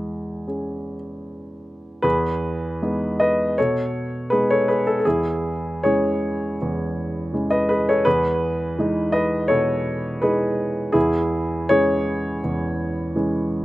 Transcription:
Already playing: E2 G#3 G#4
0.48 C#4 G#4
2.02 E2 G#4 B4
2.82 G#3 B3 D#4
3.20 B4 D#5
3.58 B2 A4 C#5
4.30 G#3 B3 D#4 G#4 B4
4.50 A4 C#5
4.68 G#4 B4
4.87 A4
5.00 A4
5.05 E2 E4 G#4
5.83 E3 G#3 C#4 G#4 C#5
6.62 E2
7.33 E3 G#3 C#4
7.50 B4 D#5
7.69 G#4 B4
7.89 A4 C#5
8.05 E2 G#4 B4
8.79 E3 G#3 D#4
9.12 B4 D#5
9.48 B2 A4 C#5
10.22 E3 G#3 D#4 G#4 B4
10.92 E2 E4 G#4
11.69 E3 G#3 C#4 G#4 C#5
12.44 E2
13.16 E3 G#3 C#4

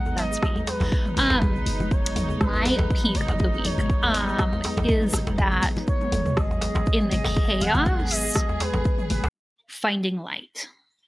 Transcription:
Already playing: G#1 F#3 B3 D#4 F#5
0.05 B3, djembe tone, shaker
0.17 D#5, open hi-hat, shaker
0.31 G#4, shaker
0.43 G#3, kick, cross-stick, high conga, shaker
0.56 djembe tone, shaker
0.67 G#4 B4, open hi-hat, djembe slap, shaker
0.80 G#1, djembe slap, djembe tone, low conga, shaker
0.92 D#3, kick, shaker
1.05 mid tom, shaker
1.17 G#1 D#3 B4, open hi-hat, high conga, shaker
1.30 F#1, djembe slap, shaker
1.42 G#4, kick, mid tom, djembe tone, low conga, shaker
1.55 B1 B3, shaker
1.66 F#1, open hi-hat, high conga, shaker
1.80 G#3, high conga, low conga, shaker
1.91 C#5, kick, shaker
2.05 B3, shaker
2.16 G#1, open hi-hat, mid tom, djembe tone, high conga, shaker
2.29 G#4, djembe tone, shaker
2.41 G#1 G#3 B4, kick, cross-stick, high conga, shaker
2.53 djembe tone, shaker
2.65 G#4, open hi-hat, djembe slap, shaker
2.78 G#1, djembe slap, djembe tone, low conga, shaker
2.90 D#3, kick, shaker
3.04 mid tom, shaker
3.15 G#1 D#3 D#5, open hi-hat, high conga, shaker
3.28 F#1, djembe slap, shaker
3.39 G#4, kick, high conga, shaker
3.53 B3, shaker
3.65 C#5, open hi-hat, mid tom, high conga, djembe tone, low conga, shaker
3.78 G#1 G#3, high conga, shaker
3.90 kick, shaker
4.02 B3, djembe tone, shaker
4.14 D#5, open hi-hat, shaker
4.28 G#4, shaker
4.38 G#3, kick, cross-stick, high conga, low conga, shaker
4.53 djembe tone, shaker
4.63 G#4, open hi-hat, djembe slap, shaker
4.77 G#1, djembe slap, djembe tone, low conga, shaker
4.88 D#3, kick, shaker
5.02 mid tom, shaker
5.13 G#1 D#3, cross-stick, open hi-hat, high conga, shaker
5.27 F#1, djembe slap, shaker
5.38 G#4, kick, mid tom, djembe tone, low conga, shaker
5.51 B1 B3, shaker
5.62 kick, open hi-hat, high conga, shaker
5.76 D#4, high conga, low conga, shaker
5.87 C#5, kick, shaker
6.01 G#3, high tom, high conga, shaker
6.12 F#1, open hi-hat, mid tom, djembe tone, high conga, shaker
6.25 G#3, mid tom, djembe tone, shaker
6.37 G#1 G#3 G#4 D#5, kick, cross-stick, high conga, shaker
6.51 djembe tone, shaker
6.61 G#4, open hi-hat, djembe slap, shaker
6.75 G#1, djembe slap, djembe tone, low conga, shaker
6.86 D#3, kick, shaker
7.00 mid tom, shaker
7.11 G#1 D#3 D#5, open hi-hat, high conga, shaker
7.24 F#1, djembe slap, shaker
7.37 G#4, kick, high conga, shaker
7.49 B3, shaker
7.60 F#5, open hi-hat, mid tom, djembe tone, high conga, low conga, shaker
7.74 G#1 G#3, high conga, shaker
7.85 kick, shaker
7.99 B3, djembe tone, shaker
8.11 D#5, open hi-hat, shaker
8.24 G#4, shaker
8.35 G#3, kick, cross-stick, high conga, shaker
8.49 djembe tone, shaker
8.60 G#4 B4, open hi-hat, djembe slap, shaker
8.73 G#1, djembe slap, djembe tone, low conga, shaker
8.85 D#3, kick, shaker
8.98 mid tom, shaker
9.10 G#1 D#3 B4, open hi-hat, high conga, shaker
9.24 F#1, djembe slap, shaker

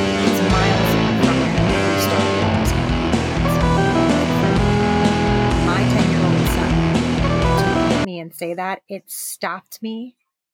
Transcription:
Already playing: G2 G3 D4 G4
0.17 snare
0.26 snare, open hi-hat
0.48 A1 A2 E3 A3, kick, crash
0.73 A1 A2 E3 A3
1.09 A1 A2 E3
1.21 C2 C3 G3 C4, snare, open hi-hat
1.35 snare
1.43 A1 A2 E3
1.55 A1 A2 E3, kick
1.67 G2 G3 D4 G4, kick, open hi-hat
2.06 snare
2.18 snare
2.40 A1 A2 E3 A3, mid tom
2.54 floor tom
2.62 E1 E2 B2, kick, open hi-hat
2.67 E3
2.88 E2 B2 E3, kick
3.11 E1 E2 B2, snare, open hi-hat
3.15 E3
3.35 E1 E3, kick
3.39 B2
3.45 C#5 D5
3.61 E1 B4, kick, open hi-hat
3.78 G4
3.83 B1 E3
3.88 B2
3.95 E4
4.05 E1 E2, open hi-hat
4.10 B2 E3 D4, snare
4.29 A1 B3
4.43 G3
4.56 E1 E2 B2 E3 G#3, kick, open hi-hat
4.79 E2 E3
4.84 B2
5.01 E1 E2 B2, open hi-hat
5.05 E3, snare
5.25 E1 B2 E3, kick
5.50 E1, kick, open hi-hat
5.72 B1 E3
5.77 B2
5.96 E1 E2 B2, snare, open hi-hat
6.00 E3
6.22 A1
6.36 snare
6.44 E1 E2 B2, kick, open hi-hat
6.48 E3
6.69 E2 B2 E3, kick
6.93 E1 E2 B2, snare, open hi-hat
6.97 E3
7.16 E1 B2 E3, kick
7.24 C#5
7.30 D5
7.42 E1 B4, kick, open hi-hat
7.58 G4
7.64 B1 B2 E3
7.76 E4
7.87 E1 E2 B2 E3, snare, open hi-hat
7.95 D4

